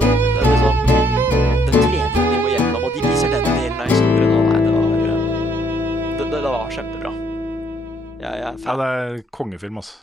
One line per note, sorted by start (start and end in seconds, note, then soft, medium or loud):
0.00 0.36 A1 medium
0.00 0.12 E3 medium
0.00 0.12 B3 medium
0.00 0.12 D4 medium
0.00 0.13 G#4 loud
0.00 0.45 B4 loud
0.41 0.76 B1 medium
0.41 0.65 B2 medium
0.41 0.66 F3 medium
0.41 0.66 A3 medium
0.41 0.66 D4 medium
0.41 0.86 A4 medium
0.41 0.66 A4 medium
0.84 1.21 B1 medium
0.84 0.98 B2 medium
0.84 0.99 F3 medium
0.84 0.98 A3 medium
0.84 1.18 A4 medium
0.88 0.99 D4 medium
0.88 0.99 A4 medium
1.16 1.31 C5 medium
1.28 1.65 C2 medium
1.28 1.52 B2 medium
1.28 1.52 F3 medium
1.28 1.52 A3 medium
1.28 1.72 B4 medium
1.32 1.52 D4 medium
1.32 1.52 A4 medium
1.71 2.08 D2 medium
1.71 1.84 B2 medium
1.71 1.84 F3 medium
1.71 1.84 A3 medium
1.71 1.84 D4 medium
1.71 2.17 A4 medium
1.71 1.84 A4 medium
2.14 2.83 E2 medium
2.14 2.37 E3 medium
2.14 2.37 B3 medium
2.14 2.38 D4 medium
2.14 2.60 G#4 medium
2.14 2.38 G#4 medium
2.58 2.69 E3 medium
2.58 2.69 B3 medium
2.58 2.70 D4 medium
2.58 2.70 G#4 medium
2.58 3.00 B4 medium
3.00 3.69 B1 medium
3.00 3.24 E3 medium
3.00 3.24 B3 medium
3.00 3.24 D4 medium
3.00 3.45 G#4 medium
3.00 3.24 G#4 medium
3.44 3.56 E3 medium
3.44 3.56 B3 medium
3.44 3.56 D4 medium
3.44 3.72 E4 medium
3.44 3.57 G#4 medium
3.70 3.85 F4 medium
3.86 8.59 A1 medium
3.86 8.66 A2 medium
3.86 8.66 E3 medium
3.86 8.06 E4 medium
3.90 8.67 G3 medium
3.90 8.67 C4 medium
3.90 8.68 E4 medium
3.90 8.68 A4 medium